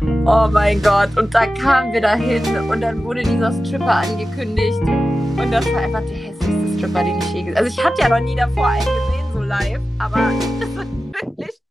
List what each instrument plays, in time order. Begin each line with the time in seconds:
0.02 upright bass C2, hollow-body jazz guitar D#3, brush sweep
0.07 hollow-body jazz guitar A#3
0.83 upright bass A#1, snare, hi-hat pedal
1.41 hollow-body jazz guitar G4
1.64 upright bass D#2, brush sweep
1.69 hollow-body jazz guitar F4
2.18 hollow-body jazz guitar D#3 A#3 D#4
2.44 hollow-body jazz guitar G4, snare, hi-hat pedal
2.97 upright bass F#2
3.24 upright bass G2, hollow-body jazz guitar F3 A#3 C#4, brush sweep, snare
3.81 hollow-body jazz guitar F4
4.03 snare, hi-hat pedal
4.57 upright bass G2, hollow-body jazz guitar A#4
4.82 upright bass C2, hollow-body jazz guitar E3, brush sweep
4.87 hollow-body jazz guitar A#3 G#4
4.92 hollow-body jazz guitar C#4
5.38 hollow-body jazz guitar G4
5.61 snare, hi-hat pedal
5.66 hollow-body jazz guitar A#4
6.15 muted upright bass stroke
6.41 upright bass F2, hollow-body jazz guitar F3, brush sweep, snare
6.45 hollow-body jazz guitar G#3 D#4
6.97 hollow-body jazz guitar G#4
7.21 snare, hi-hat pedal
7.78 hollow-body jazz guitar C5
8.00 upright bass C2, brush sweep, snare
8.05 hollow-body jazz guitar A#4
8.57 hollow-body jazz guitar G#4
8.80 snare, hi-hat pedal
8.86 hollow-body jazz guitar C5
9.08 upright bass D#2
9.34 upright bass C2
9.60 upright bass A#1, brush sweep, snare
10.15 hollow-body jazz guitar A#3 C#4 G#4 A#4 C5
10.40 snare, hi-hat pedal
10.93 upright bass D2